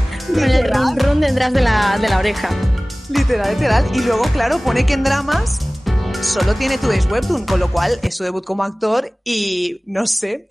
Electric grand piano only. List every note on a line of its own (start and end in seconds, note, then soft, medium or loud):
0.00 0.30 G3 loud
0.00 0.31 C4 medium
0.00 0.31 E4 medium
0.00 0.31 B4 loud
0.34 0.58 G3 medium
0.34 0.58 C4 medium
0.34 0.58 E4 medium
0.34 0.58 B4 loud
1.54 2.47 F#3 loud
1.54 2.47 B3 medium
1.54 2.47 D4 medium
1.54 2.48 A4 loud
2.50 2.74 F#3 medium
2.50 2.74 B3 medium
2.50 2.74 D4 medium
2.50 2.74 A4 loud
3.44 3.68 F#3 medium
3.44 3.68 B3 medium
3.44 3.68 D4 medium
3.44 3.69 D5 medium
3.70 4.63 G3 loud
3.70 4.63 B3 medium
3.70 4.63 F#4 medium
3.70 4.64 A4 loud
4.66 4.90 G3 medium
4.66 4.90 B3 medium
4.66 4.90 F#4 medium
4.66 4.90 A4 loud
5.86 6.79 G3 loud
5.86 6.79 B3 medium
5.86 6.79 F#4 medium
5.86 6.80 A4 loud
6.82 7.06 G3 medium
6.82 7.06 B3 medium
6.82 7.07 F#4 medium
6.82 7.07 A4 loud
8.03 8.07 G3 loud
8.03 8.07 C4 medium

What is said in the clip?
Con el run run detrás de la, de la oreja. Literal, literal. Y luego, claro, pone que en dramas solo tiene Today's Webtoon, con lo cual es su debut como actor y no sé,